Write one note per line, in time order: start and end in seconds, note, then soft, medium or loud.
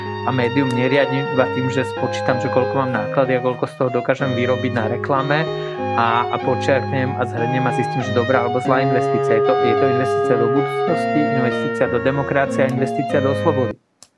0.00 0.65 G#2 medium
0.00 0.39 F#4 medium
0.00 1.98 A#5 loud
0.06 0.45 G#4 medium
0.38 1.99 A#4 medium
0.69 1.29 C#3 medium
0.69 0.89 C#4 medium
1.01 1.21 F#4 medium
1.33 1.93 G#2 medium
1.33 1.72 C#4 medium
1.97 2.89 G#2 medium
1.97 2.16 F4 medium
1.97 3.56 C5 medium
1.97 2.95 G#5 medium
2.29 2.48 D#4 medium
2.61 2.80 G#4 medium
2.93 3.52 D#3 medium
2.93 3.12 C4 medium
2.93 3.87 D#5 medium
3.25 3.44 F#4 medium
3.87 4.02 F5 medium
4.20 5.11 G#2 medium
4.20 4.59 C4 medium
4.20 8.34 F#4 medium
4.20 4.79 D#5 medium
4.83 5.03 G#4 medium
5.15 5.75 D#3 medium
5.15 5.35 D#4 medium
5.15 5.75 D#5 medium
5.47 5.67 G#4 medium
5.77 6.09 G#2 medium
5.77 5.98 C4 medium
5.77 6.10 G#5 loud
6.08 6.30 G#4 medium
6.08 6.41 F#5 medium
6.40 7.34 G#2 loud
6.40 6.82 C4 medium
6.40 7.05 G#5 medium
7.06 7.25 F#4 medium
7.38 7.98 D#3 medium
7.38 7.57 D#4 medium
7.38 8.03 G#5 loud
7.70 7.90 G#4 medium
8.01 8.31 G#2 loud
8.01 8.21 C4 medium
8.01 8.35 D#5 loud
8.33 8.53 G#4 medium
8.33 8.67 F#5 medium
8.65 9.57 C#3 loud
8.65 9.04 C#4 medium
8.65 10.89 G#4 medium
8.65 9.29 F5 loud
9.29 9.48 G#4 medium
9.45 9.78 F#5 loud
9.60 10.20 G#2 medium
9.60 9.80 C#4 medium
9.77 10.40 F5 loud
9.92 10.12 G#4 medium
10.24 10.53 C#3 medium
10.24 10.44 C#4 medium
10.56 10.75 G#4 medium
10.56 10.89 F#5 loud
10.87 11.79 A#2 loud
10.87 11.27 C4 medium
10.87 12.78 A#4 loud
10.87 11.51 F5 loud
11.51 11.71 F4 medium
11.51 11.65 D#5 medium
11.83 12.43 F2 medium
11.83 12.03 C#4 medium
11.83 12.73 C#5 medium
12.15 12.34 F4 medium
12.46 12.76 A#2 medium
12.46 12.66 C4 medium
12.72 12.79 F#5 medium
12.77 12.97 G#4 medium
12.77 13.11 F5 medium
13.09 13.71 G#2 loud
13.09 13.49 C4 medium
13.09 13.71 C5 medium
13.09 13.71 D#5 medium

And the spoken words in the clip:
a médium neriadím iba tým, že spočítam, že koľko mám náklady a koľko z toho dokážem vyrobiť na reklame, a, a počiarknem a zhrnem a zistím, že dobrá alebo zlá investícia. Je to, je to investícia do budúcnosti, investícia do demokracie a investícia do slobody.